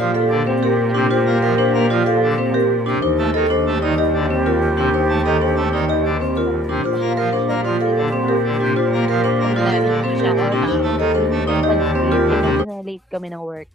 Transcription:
Already playing: cello A#2, alto flute G4
0.00 pipe organ F3, vibraphone F4, marimba D5
0.14 vibraphone A4, marimba F5
0.30 pipe organ D3
0.46 vibraphone C4, marimba C5
0.63 vibraphone G4, marimba A#4
0.94 pipe organ C3, vibraphone D4, marimba G4
1.11 vibraphone F4, marimba C5
1.27 pipe organ A#3
1.42 pipe organ F3, vibraphone A#4, marimba F5
1.58 vibraphone D4, marimba C5
1.74 pipe organ A#3
1.90 pipe organ F3, vibraphone F4, marimba D5
2.06 vibraphone A4, marimba F5
2.23 pipe organ D3
2.38 vibraphone C4, marimba C5
2.54 vibraphone G4, marimba A#4
2.86 pipe organ C3, vibraphone D4, marimba G4
3.02 cello D#2, vibraphone D#4, alto flute G4, marimba C5
3.18 pipe organ A3
3.34 pipe organ D#3, vibraphone A4, marimba D#5
3.50 vibraphone D4, marimba C5
3.67 pipe organ A3
3.82 pipe organ D#3, vibraphone D#4, marimba D5
3.98 vibraphone G4, marimba D#5
4.14 pipe organ D3
4.30 vibraphone C4, marimba C5
4.46 vibraphone F4, marimba A#4
4.77 pipe organ C3, vibraphone D4, marimba G4
4.94 vibraphone D#4, marimba C5
5.09 pipe organ A3
5.24 pipe organ D#3, vibraphone A4, marimba D#5
5.42 vibraphone D4, marimba C5
5.56 pipe organ A3
5.72 pipe organ D#3, vibraphone D#4, marimba D5
5.89 vibraphone G4, marimba D#5
6.05 pipe organ D3
6.20 vibraphone C4, marimba C5
6.37 vibraphone F4, marimba A#4
6.69 pipe organ C3, vibraphone D4, marimba G4
6.84 cello A#2, vibraphone F4, alto flute G4, marimba C5
7.01 pipe organ A#3
7.17 pipe organ F3, vibraphone A#4, marimba F5
7.33 vibraphone D4, marimba C5
7.49 pipe organ A#3
7.64 pipe organ F3, vibraphone F4, marimba D5
7.80 vibraphone A4, marimba F5
7.97 pipe organ D3
8.12 vibraphone C4, marimba C5
8.28 vibraphone G4, marimba A#4
8.44 pipe organ D3
8.60 pipe organ C3, vibraphone D4, marimba G4
8.76 vibraphone F4, marimba C5
8.93 pipe organ A#3
9.08 pipe organ F3, vibraphone A#4, marimba F5
9.24 vibraphone D4, marimba C5
9.40 pipe organ A#3
9.56 pipe organ F3, vibraphone F4, marimba D5
9.72 vibraphone A4, marimba F5
9.88 pipe organ D3
10.04 vibraphone C4, marimba C5
10.20 vibraphone G4, marimba A#4
10.35 pipe organ D3
10.51 pipe organ C3, vibraphone D4, marimba G4
10.67 cello D#2, vibraphone D#4, alto flute G4, marimba C5
10.83 pipe organ A3
10.99 pipe organ D#3, vibraphone A4, marimba D#5
11.15 vibraphone D4, marimba C5
11.31 pipe organ A3
11.47 pipe organ D#3, vibraphone D#4, marimba D5
11.63 vibraphone G4, marimba D#5
11.79 pipe organ D3
11.95 vibraphone C4, marimba C5
12.11 vibraphone F4, marimba A#4
12.27 pipe organ D3
12.42 pipe organ C3, vibraphone D4, marimba G4
12.59 vibraphone D#4, marimba C5

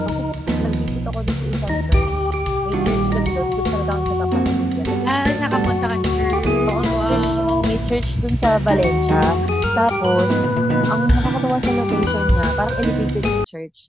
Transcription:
Already playing: tonewheel organ D#4
0.08 tonewheel organ C#2, kick, ride
0.33 tonewheel organ C#2, ride
0.47 tonewheel organ D#2, hollow-body jazz guitar F3 B3 D#4, kick, snare, hi-hat pedal, ride
0.73 ride
0.87 tonewheel organ B1, kick, ride
1.13 ride
1.27 tonewheel organ C#2, kick, snare, hi-hat pedal, ride
1.53 snare, ride
1.67 tonewheel organ D#2 D#4, kick, ride
1.92 tonewheel organ G4, kick, ride
2.06 tonewheel organ D2, hi-hat pedal
2.32 tonewheel organ G4, ride
2.46 tonewheel organ C2, kick, ride
2.72 hollow-body jazz guitar D#3 G3 D4 F4, tonewheel organ F#4, ride
2.86 tonewheel organ A#1 G4, kick, snare, hi-hat pedal, ride
3.12 tonewheel organ D#4, ride
3.26 tonewheel organ D2 F#4, kick, ride
3.39 tonewheel organ C2
3.52 tonewheel organ A#1, ride
3.65 tonewheel organ D#2, kick, snare, hi-hat pedal, ride
3.91 ride
4.05 tonewheel organ F2, kick, ride
4.31 hollow-body jazz guitar D3 A#3 C4 F#4, ride
4.45 tonewheel organ F#2, kick, snare, hi-hat pedal, ride
4.71 ride
4.85 tonewheel organ G2, hollow-body jazz guitar G3 B3 F#4 A4, kick, ride
5.11 ride
5.25 tonewheel organ A2 D4, kick, snare, hi-hat pedal, ride
5.51 hollow-body jazz guitar G3 B3 F#4 A4, tonewheel organ D4, ride
5.64 tonewheel organ F#2 F#4, kick, ride
5.89 ride
6.04 tonewheel organ D2, kick, snare, hi-hat pedal, ride
6.30 tonewheel organ G4, ride
6.43 tonewheel organ C#2 G#4, hollow-body jazz guitar F#3 B3 E4, kick, ride
6.69 tonewheel organ F4, ride
6.83 tonewheel organ B1 E4, kick, snare, hi-hat pedal, ride
7.08 hollow-body jazz guitar E3 A#3 D4, ride
7.23 tonewheel organ C2, kick, ride
7.49 ride
7.63 tonewheel organ A1, kick, snare, hi-hat pedal, ride
7.88 ride
8.02 tonewheel organ B1, kick, ride
8.29 ride
8.43 tonewheel organ C#2 D#4, kick, snare, hi-hat pedal, ride
8.68 hollow-body jazz guitar F#3 G#3 D#4, tonewheel organ D#4, ride
8.83 tonewheel organ D#2 F#4, kick, ride
9.08 hollow-body jazz guitar F#3 G#3 D#4, ride
9.22 tonewheel organ F2, kick, snare, hi-hat pedal, ride
9.48 tonewheel organ G#4, ride
9.62 tonewheel organ G2 A#4, kick, ride
9.89 tonewheel organ G2 G4, ride
10.03 tonewheel organ G#2 B4, hi-hat pedal
10.17 snare
10.29 hollow-body jazz guitar F3 B3 D#4, snare
10.43 tonewheel organ A#2, high tom
10.56 high tom
10.69 hollow-body jazz guitar F3 B3 D#4, high tom
10.83 tonewheel organ B2, snare, hi-hat pedal
11.09 kick, crash
11.24 tonewheel organ C3, hollow-body jazz guitar E3 B3 D4, kick
11.49 ride
11.63 tonewheel organ G2 G4, kick, snare, hi-hat pedal, ride
11.89 hollow-body jazz guitar E3 B3 D4, ride
11.93 tonewheel organ G4
12.03 tonewheel organ E2, kick, ride
12.07 tonewheel organ B4
12.29 kick, ride
12.43 tonewheel organ D2, kick, snare, hi-hat pedal, ride
12.57 tonewheel organ C2
12.69 tonewheel organ B1 C5, ride
12.83 tonewheel organ C#2, hollow-body jazz guitar E3 B3 D#4, kick, ride
13.09 ride
13.23 tonewheel organ G#1 G#4, kick, snare, hi-hat pedal, ride

